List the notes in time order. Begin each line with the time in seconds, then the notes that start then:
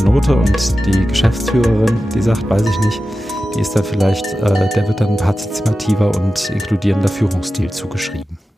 Already playing: G#3 A#3 C#4 D#4 F4 A#4
0.06 A#1 G#4, kick
0.23 C#5, closed hi-hat
0.40 D#5
0.46 kick, closed hi-hat, claves
0.54 cross-stick
0.69 kick, closed hi-hat
0.78 claves
0.93 closed hi-hat, claves
1.24 kick, cross-stick
1.40 closed hi-hat
1.48 C#4, cross-stick
1.63 kick, cross-stick, closed hi-hat
1.87 cross-stick, closed hi-hat
1.96 D#4 G#4 B4 D#5, impact
2.11 closed hi-hat
2.35 closed hi-hat
2.43 B3
2.59 closed hi-hat
2.63 D#4 B5, claves
2.76 F4
2.82 closed hi-hat, claves
3.29 B5, closed hi-hat
3.37 B5
3.53 closed hi-hat
3.77 closed hi-hat
4.00 F#5, closed hi-hat
4.09 F#5
4.24 closed hi-hat, claves
4.48 closed hi-hat
4.55 F#5, claves
4.71 closed hi-hat, claves
5.18 closed hi-hat
5.42 closed hi-hat
5.50 D#4
5.66 closed hi-hat
5.71 C#4 F#4
5.75 A#4
5.84 G#4
5.90 closed hi-hat
6.13 closed hi-hat
6.37 closed hi-hat
6.44 claves
6.60 closed hi-hat, claves
6.92 C#4
7.07 closed hi-hat
7.31 closed hi-hat
7.55 closed hi-hat
7.63 F4
7.78 closed hi-hat
8.02 closed hi-hat, claves